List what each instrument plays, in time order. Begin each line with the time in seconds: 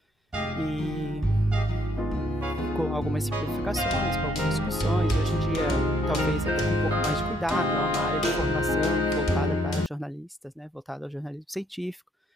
0.33 upright bass F1, steel-string acoustic guitar F3 G#3 D#4 G4, trumpet section G4 G#4 D#5 F5
0.78 steel-string acoustic guitar F3 G#3 D#4 G4
1.22 upright bass G#1, steel-string acoustic guitar F3 G#3 D#4 G4
1.51 trumpet section G4 G#4 D#5 F5
1.68 steel-string acoustic guitar F3 G#3 D#4 G4
1.97 grand piano G#3 B3 D#4 F4
2.11 upright bass C#2, steel-string acoustic guitar C#3 B3 F4 G#4
2.41 trumpet section G#4 B4 C#5 F5
2.57 steel-string acoustic guitar C#3 B3 F4 G#4, grand piano G#3 B3 D#4 F4
3.01 upright bass G#1, steel-string acoustic guitar C#3 B3 F4 G#4
3.30 trumpet section G#4 B4 C#5 D#5
3.47 steel-string acoustic guitar C#3 B3 F4 G#4, grand piano G#3 B3 D#4 F4
3.61 upright bass B1
3.75 upright bass G1, trumpet section C5 D#5 F5
3.91 upright bass F1, steel-string acoustic guitar F2 D#3 G#3 C4, grand piano G#3 C4 D#4 G5, ride
4.36 steel-string acoustic guitar F2 D#3 G#3 C4, saxophone section G3 C4 D#4 A#4, hi-hat pedal, ride
4.56 saxophone section G4
4.67 saxophone section F3 C4 D#4 G#4
4.80 upright bass G#1, steel-string acoustic guitar F2 D#3 G#3 C4, ride
5.10 saxophone section F3 C4 D#4 G4, kick, ride
5.25 steel-string acoustic guitar F2 D#3 G#3 C4, hi-hat pedal
5.54 upright bass G1, saxophone section G#3 C4 D#4 F4, ride
5.69 upright bass C2, steel-string acoustic guitar F2 D#3 G#3 C4, grand piano G#3 C4 D#4 G4, ride
6.02 saxophone section F3 C4 D#4 G#4
6.14 steel-string acoustic guitar F2 D#3 G#3 C4, saxophone section G3 C4 D#4 A#4, hi-hat pedal, ride
6.46 saxophone section G#3 D#4 F4 C5
6.58 upright bass G#1, steel-string acoustic guitar F2 D#3 G#3 C4, ride
6.90 saxophone section C4 F4 G#4 D#5
7.04 steel-string acoustic guitar F2 D#3 G#3 C4, cross-stick, hi-hat pedal, ride
7.33 muted upright bass stroke
7.48 upright bass F1, steel-string acoustic guitar F2 D#3 G#3 C4, grand piano G#3 C4 D#4 G4, saxophone section C4 F4 G#4 D#5, ride
7.93 steel-string acoustic guitar F2 D#3 G#3 C4, hi-hat pedal, ride
8.23 saxophone section G#3 D#4 F4 C5, snare, ride
8.38 upright bass C2, steel-string acoustic guitar F2 D#3 G#3 C4
8.68 grand piano G#3 C4 D#4 G#4
8.83 steel-string acoustic guitar F2 D#3 G#3 C4, cross-stick, hi-hat pedal, ride
9.12 ride
9.27 upright bass F2, steel-string acoustic guitar F2 D#3 G#3 C4, grand piano G#3 C4 D#4 G4, ride
9.72 steel-string acoustic guitar F2 D#3 G#3 C4, hi-hat pedal, ride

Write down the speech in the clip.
E com algumas simplificações, com algumas discussões. Hoje em dia, talvez até com um pouco mais de cuidado, há uma área de formação voltada para jornalistas, né, voltada ao jornalismo científico.